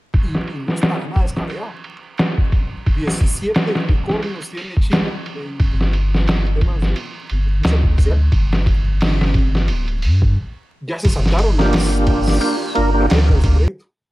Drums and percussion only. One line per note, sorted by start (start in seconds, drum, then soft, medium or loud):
0.14 kick medium
0.14 ride medium
0.35 snare soft
0.48 ride medium
0.68 snare soft
0.82 snare loud
0.82 ride medium
1.01 ride soft
1.16 kick medium
1.16 ride medium
1.36 snare soft
1.50 ride medium
1.84 ride medium
2.18 snare medium
2.18 ride medium
2.38 kick medium
2.52 kick medium
2.52 ride medium
2.86 kick medium
2.86 ride medium
3.07 snare soft
3.21 kick medium
3.21 ride medium
3.54 snare loud
3.54 ride medium
3.75 snare medium
3.89 kick medium
3.89 ride medium
4.09 snare soft
4.22 ride medium
4.42 ride soft
4.57 open hi-hat medium
4.77 kick medium
4.92 snare loud
4.92 ride medium
5.26 ride medium
5.60 kick medium
5.60 ride medium
5.81 snare soft
5.93 ride medium
6.14 snare soft
6.27 snare loud
6.27 ride medium
6.47 ride soft
6.61 kick medium
6.61 ride medium
6.82 snare soft
6.96 ride medium
7.29 ride medium
7.63 snare loud
7.63 ride medium
7.83 kick medium
7.98 kick medium
7.98 ride medium
8.32 kick medium
8.32 ride medium
8.53 snare soft
8.66 kick medium
8.66 ride medium
9.01 snare loud
9.01 ride medium
9.21 snare medium
9.34 kick medium
9.34 ride medium
9.55 snare soft
9.68 ride medium
9.88 ride soft
10.02 open hi-hat medium
10.22 kick medium
11.05 kick medium
11.05 ride medium
11.26 snare soft
11.39 ride medium
11.59 snare soft
11.73 snare loud
11.73 ride medium
11.92 ride soft
12.07 kick medium
12.07 ride medium
12.28 snare soft
12.41 ride medium
12.75 ride medium
13.10 snare loud
13.10 ride medium
13.29 kick medium
13.44 kick medium
13.44 ride medium